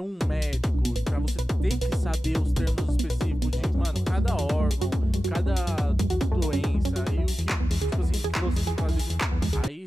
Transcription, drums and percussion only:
0.21 kick, closed hi-hat
0.42 closed hi-hat
0.53 closed hi-hat
0.64 kick, closed hi-hat
0.85 closed hi-hat
0.96 closed hi-hat
1.06 kick, closed hi-hat
1.28 closed hi-hat
1.39 closed hi-hat
1.49 kick, closed hi-hat
1.71 closed hi-hat
1.81 closed hi-hat
1.92 kick, closed hi-hat
2.14 closed hi-hat
2.24 closed hi-hat
2.35 kick, closed hi-hat
2.56 kick, closed hi-hat
2.67 closed hi-hat
2.78 kick, closed hi-hat
2.99 closed hi-hat
3.10 closed hi-hat
3.21 kick, closed hi-hat
3.42 closed hi-hat
3.53 closed hi-hat
3.64 kick, closed hi-hat
3.85 closed hi-hat
3.96 closed hi-hat
4.06 kick, closed hi-hat
4.28 closed hi-hat
4.39 closed hi-hat
4.49 kick, closed hi-hat
4.71 closed hi-hat
4.82 closed hi-hat
4.92 kick, closed hi-hat
5.14 closed hi-hat
5.24 closed hi-hat
5.35 kick, closed hi-hat
5.57 closed hi-hat
5.67 closed hi-hat
5.78 kick, closed hi-hat
5.99 kick, closed hi-hat
6.10 closed hi-hat
6.21 kick, closed hi-hat
6.42 closed hi-hat
6.53 closed hi-hat
6.64 kick, closed hi-hat
6.85 closed hi-hat
6.96 closed hi-hat
7.07 kick, closed hi-hat
7.28 open hi-hat
7.39 closed hi-hat
7.49 kick, clap, closed hi-hat
7.71 open hi-hat
7.82 closed hi-hat
7.92 kick, closed hi-hat
8.14 open hi-hat
8.24 closed hi-hat
8.35 kick, clap, closed hi-hat
8.56 open hi-hat
8.67 closed hi-hat
8.78 kick, closed hi-hat
8.89 open hi-hat
8.99 open hi-hat
9.10 closed hi-hat
9.21 kick, clap, closed hi-hat
9.42 kick, open hi-hat
9.53 closed hi-hat
9.64 kick, closed hi-hat

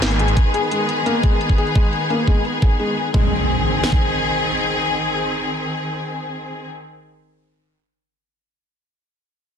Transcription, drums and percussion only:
0.02 snare, closed hi-hat
0.11 closed hi-hat
0.19 closed hi-hat
0.28 closed hi-hat
0.37 kick, closed hi-hat
0.54 closed hi-hat
0.71 closed hi-hat
0.89 closed hi-hat
1.06 closed hi-hat
1.23 kick, closed hi-hat
1.41 closed hi-hat
1.49 kick, closed hi-hat
1.58 closed hi-hat
1.67 closed hi-hat
1.75 kick, closed hi-hat
1.93 closed hi-hat
2.10 closed hi-hat
2.28 kick, closed hi-hat
2.45 closed hi-hat
2.62 kick, closed hi-hat
2.71 closed hi-hat
2.80 closed hi-hat
2.88 closed hi-hat
2.97 closed hi-hat
3.06 closed hi-hat
3.14 kick
3.84 snare
3.92 kick

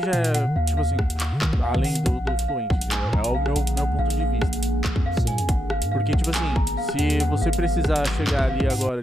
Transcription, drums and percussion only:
0.03 cross-stick
0.13 closed hi-hat
0.24 closed hi-hat
0.34 closed hi-hat
0.67 closed hi-hat
0.99 kick, cross-stick
1.10 closed hi-hat
1.20 clap, closed hi-hat
1.42 kick, clap
1.53 kick
1.74 kick
1.84 open hi-hat
1.95 closed hi-hat
2.06 kick, closed hi-hat
2.27 cross-stick
2.39 closed hi-hat
2.70 kick
2.81 closed hi-hat
2.91 clap, closed hi-hat
3.13 kick
3.24 closed hi-hat
3.46 cross-stick
3.56 closed hi-hat
3.67 closed hi-hat
3.77 closed hi-hat
4.10 closed hi-hat
4.42 kick, cross-stick
4.53 closed hi-hat
4.63 closed hi-hat
4.84 kick, clap
4.96 kick
5.17 kick
5.27 closed hi-hat
5.38 closed hi-hat
5.49 kick, closed hi-hat
5.70 cross-stick
5.82 closed hi-hat
6.13 kick
6.24 closed hi-hat
6.34 clap, closed hi-hat
6.56 kick
6.67 closed hi-hat
6.89 cross-stick
6.99 closed hi-hat
7.10 closed hi-hat
7.20 closed hi-hat
7.53 closed hi-hat
7.84 kick, cross-stick
7.96 closed hi-hat
8.05 clap, closed hi-hat
8.27 kick, clap
8.39 kick
8.60 kick
8.70 open hi-hat
8.81 closed hi-hat

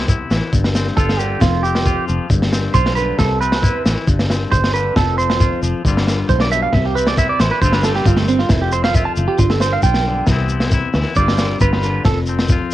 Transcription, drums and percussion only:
0.08 kick, shekere
0.31 snare, shekere
0.53 kick, shekere
0.64 snare
0.75 snare, shekere
0.87 snare
0.97 kick, shekere
1.09 snare
1.20 shekere
1.41 kick, snare, shekere
1.65 shekere
1.75 snare
1.86 kick, shekere
2.09 shekere
2.30 kick, shekere
2.42 snare
2.53 snare, shekere
2.74 kick, shekere
2.86 snare
2.97 shekere
3.19 kick, snare, shekere
3.42 shekere
3.52 snare
3.63 kick, shekere
3.86 snare, shekere
4.08 kick, shekere
4.19 snare
4.30 snare, shekere
4.52 kick, shekere
4.64 snare
4.75 shekere
4.96 kick, snare, shekere
5.19 shekere
5.30 snare
5.40 kick, shekere
5.63 shekere
5.85 kick, shekere
5.97 snare
6.07 snare, shekere
6.29 kick, shekere
6.40 snare
6.52 shekere
6.73 kick, snare, shekere
6.97 shekere
7.07 snare
7.17 kick, shekere
7.40 snare, shekere
7.62 kick, shekere
7.73 snare
7.83 snare, shekere
7.95 snare
8.05 kick, shekere
8.17 snare
8.28 shekere
8.39 snare
8.49 kick, snare, shekere
8.72 shekere
8.84 snare
8.94 kick, shekere
9.16 shekere
9.39 kick, shekere
9.50 snare
9.60 snare, shekere
9.83 kick, shekere
9.94 snare
10.27 kick, snare, shekere
10.49 shekere
10.60 snare
10.71 kick, shekere
10.94 snare, shekere
11.16 kick, shekere
11.28 snare
11.38 snare, shekere
11.60 kick, shekere
11.73 snare
11.83 shekere
12.05 kick, snare, shekere
12.26 shekere
12.39 snare
12.49 kick, shekere

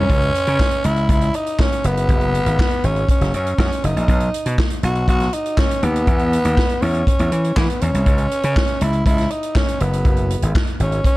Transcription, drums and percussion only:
0.10 kick, closed hi-hat
0.21 closed hi-hat
0.35 closed hi-hat
0.47 closed hi-hat
0.60 kick, snare, clap
0.71 closed hi-hat
0.84 closed hi-hat
0.96 closed hi-hat
1.09 kick, closed hi-hat
1.21 closed hi-hat
1.34 closed hi-hat
1.47 closed hi-hat
1.59 kick, snare, clap
1.73 closed hi-hat
1.84 closed hi-hat
1.97 closed hi-hat
2.09 kick, closed hi-hat
2.21 closed hi-hat
2.35 closed hi-hat
2.46 closed hi-hat
2.59 kick, snare, clap
2.71 closed hi-hat
2.84 closed hi-hat
2.96 closed hi-hat
3.09 kick, closed hi-hat
3.21 snare, closed hi-hat
3.34 closed hi-hat
3.47 closed hi-hat
3.58 kick, snare, clap
3.72 closed hi-hat
3.84 closed hi-hat
3.97 closed hi-hat
4.08 kick, closed hi-hat
4.20 closed hi-hat
4.34 closed hi-hat
4.46 closed hi-hat
4.58 kick, snare, clap
4.70 closed hi-hat
4.83 closed hi-hat
4.95 closed hi-hat
5.08 kick, closed hi-hat
5.20 snare, closed hi-hat
5.33 closed hi-hat
5.46 closed hi-hat
5.57 kick, snare, clap
5.71 closed hi-hat
5.83 closed hi-hat
5.96 closed hi-hat
6.07 kick, closed hi-hat
6.19 closed hi-hat
6.33 closed hi-hat
6.45 closed hi-hat
6.57 kick, snare, clap
6.69 closed hi-hat
6.82 open hi-hat
6.94 closed hi-hat
7.07 kick, closed hi-hat
7.19 closed hi-hat
7.32 closed hi-hat
7.44 closed hi-hat
7.57 kick, snare, clap
7.70 closed hi-hat
7.81 closed hi-hat
7.94 closed hi-hat
8.06 kick, closed hi-hat
8.18 closed hi-hat
8.31 closed hi-hat
8.43 closed hi-hat
8.56 kick, snare, clap
8.68 closed hi-hat
8.81 closed hi-hat
8.93 closed hi-hat
9.06 kick, closed hi-hat
9.18 snare, closed hi-hat
9.30 closed hi-hat
9.43 closed hi-hat
9.55 kick, snare, clap
9.68 closed hi-hat
9.80 closed hi-hat
9.93 closed hi-hat
10.05 kick, closed hi-hat
10.17 closed hi-hat
10.30 closed hi-hat
10.42 closed hi-hat
10.55 kick, snare, clap
10.67 closed hi-hat
10.80 closed hi-hat
10.92 closed hi-hat
11.04 kick, closed hi-hat

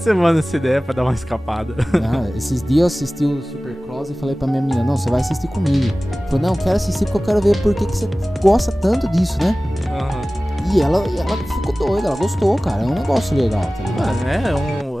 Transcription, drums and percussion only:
4.72 closed hi-hat
4.96 closed hi-hat
5.08 kick, closed hi-hat, high woodblock
5.19 closed hi-hat
5.31 kick, mid tom, high woodblock
5.55 closed hi-hat, high woodblock
5.66 kick, snare, closed hi-hat
5.74 snare
5.82 snare
5.90 kick
6.01 closed hi-hat
6.13 kick, closed hi-hat
6.31 closed hi-hat, mid tom
6.48 kick, closed hi-hat
6.54 closed hi-hat
6.60 closed hi-hat
6.72 kick
6.84 closed hi-hat
6.95 kick, closed hi-hat, high woodblock
7.07 closed hi-hat
7.19 mid tom
7.30 kick
7.42 closed hi-hat, high woodblock
7.54 kick, snare
7.77 kick, high woodblock
7.81 high woodblock
7.85 closed hi-hat, mid tom, high woodblock
7.89 high woodblock
7.93 high woodblock
7.97 closed hi-hat, high woodblock
8.12 kick, mid tom
8.24 closed hi-hat
8.36 kick, closed hi-hat
8.42 closed hi-hat
8.47 closed hi-hat
8.59 kick
8.71 closed hi-hat
8.83 closed hi-hat, high woodblock
8.94 kick, closed hi-hat
9.06 mid tom, high woodblock
9.18 kick
9.30 high woodblock
9.41 kick, snare, closed hi-hat
9.65 mid tom
9.76 kick, closed hi-hat
9.79 kick
9.81 kick, closed hi-hat
9.83 kick
9.86 kick
10.00 kick
10.12 closed hi-hat, mid tom
10.23 kick, closed hi-hat
10.29 closed hi-hat
10.35 closed hi-hat
10.58 kick, closed hi-hat
10.70 closed hi-hat, high woodblock
10.82 kick, closed hi-hat
10.94 mid tom, high woodblock
11.05 kick
11.17 closed hi-hat, high woodblock
11.21 high woodblock
11.25 snare, closed hi-hat, high woodblock
11.40 kick
11.52 high woodblock
11.64 kick, closed hi-hat, mid tom
11.76 closed hi-hat
11.87 kick, mid tom
11.99 closed hi-hat
12.07 closed hi-hat
12.11 closed hi-hat
12.15 closed hi-hat
12.17 closed hi-hat
12.23 closed hi-hat
12.34 kick
12.38 kick
12.42 kick
12.46 closed hi-hat
12.58 kick, closed hi-hat, high woodblock
12.70 closed hi-hat
12.81 kick, mid tom
12.87 kick, high woodblock
12.97 kick
13.05 closed hi-hat, high woodblock
13.16 kick, snare, closed hi-hat
13.40 kick, mid tom
13.51 closed hi-hat
13.63 kick, closed hi-hat
13.87 closed hi-hat, mid tom
13.93 mid tom
13.98 kick, closed hi-hat, mid tom
14.04 closed hi-hat, mid tom
14.06 closed hi-hat
14.10 closed hi-hat
14.12 closed hi-hat
14.14 closed hi-hat
14.17 closed hi-hat
14.19 kick, closed hi-hat
14.34 closed hi-hat
14.45 kick, closed hi-hat, high woodblock
14.57 closed hi-hat
14.69 mid tom, high woodblock

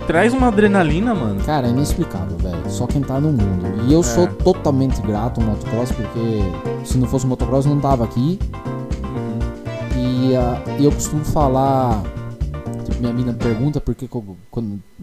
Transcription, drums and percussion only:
0.03 closed hi-hat
0.15 closed hi-hat
0.29 closed hi-hat
0.39 kick, closed hi-hat, low conga
0.53 closed hi-hat
0.64 closed hi-hat, muted conga
0.77 closed hi-hat
0.89 kick, snare, high conga
1.03 closed hi-hat, high conga
1.15 open hi-hat
1.29 closed hi-hat
1.39 kick, closed hi-hat
1.53 closed hi-hat
1.65 closed hi-hat, muted conga
1.79 closed hi-hat
1.90 kick, snare, high conga
2.03 closed hi-hat
2.15 closed hi-hat
2.29 closed hi-hat
2.39 kick, closed hi-hat
2.53 closed hi-hat
2.64 closed hi-hat, muted conga
2.78 closed hi-hat
2.89 kick, snare, high conga
3.03 closed hi-hat, high conga
3.15 open hi-hat
3.29 closed hi-hat
3.40 kick, closed hi-hat
3.53 closed hi-hat
3.65 closed hi-hat, muted conga
3.79 closed hi-hat
3.90 kick, snare, high conga
4.03 kick, closed hi-hat
4.15 closed hi-hat
4.30 closed hi-hat
4.40 kick, closed hi-hat, low conga
4.54 closed hi-hat
4.65 closed hi-hat, muted conga
4.78 closed hi-hat
4.90 kick, snare, high conga
5.04 high tom, high conga
5.15 mid tom
5.29 floor tom
5.40 kick, closed hi-hat
5.54 snare, closed hi-hat
5.65 closed hi-hat, muted conga
5.80 closed hi-hat
5.90 kick, snare, high conga
6.04 closed hi-hat
6.16 closed hi-hat
6.30 closed hi-hat
6.40 kick, closed hi-hat
6.54 closed hi-hat
6.65 closed hi-hat, muted conga
6.79 closed hi-hat
6.91 kick, snare, high conga
7.04 closed hi-hat, high conga
7.16 open hi-hat
7.30 closed hi-hat
7.41 kick, closed hi-hat
7.55 snare, closed hi-hat
7.66 closed hi-hat, muted conga
7.80 closed hi-hat
7.91 kick, snare, high conga
8.05 closed hi-hat
8.16 closed hi-hat, low conga
8.31 closed hi-hat
8.41 kick, closed hi-hat, low conga
8.55 closed hi-hat
8.65 closed hi-hat, muted conga
8.79 closed hi-hat
8.90 kick, snare, high conga
9.04 closed hi-hat, high conga
9.16 open hi-hat
9.30 closed hi-hat
9.41 kick, closed hi-hat
9.55 snare, closed hi-hat
9.65 closed hi-hat, muted conga
9.80 closed hi-hat
9.91 kick, snare, high conga
10.05 closed hi-hat
10.16 closed hi-hat
10.31 closed hi-hat
10.41 kick, closed hi-hat, muted conga
10.54 closed hi-hat
10.65 closed hi-hat, muted conga
10.78 closed hi-hat
10.90 kick, snare, high conga
11.04 closed hi-hat, high conga
11.16 open hi-hat
11.30 closed hi-hat
11.40 kick, closed hi-hat
11.54 closed hi-hat
11.66 closed hi-hat, muted conga
11.79 closed hi-hat
11.91 kick, snare, high conga
12.05 kick, closed hi-hat
12.15 closed hi-hat, low conga
12.31 closed hi-hat
12.41 kick, closed hi-hat, muted conga, low conga
12.55 closed hi-hat
12.66 closed hi-hat, muted conga
12.79 closed hi-hat
12.91 kick, snare, high conga
13.05 closed hi-hat, high conga
13.16 open hi-hat
13.29 closed hi-hat
13.41 snare, muted conga

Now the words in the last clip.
traz uma adrenalina, mano. Cara, é inexplicável, velho. Só quem tá no mundo. E eu sou É. totalmente grato ao motocross porque se não fosse o motocross eu não tava aqui. Uhum. E, e eu costumo falar, tipo, minha mina pergunta por que que eu- quando,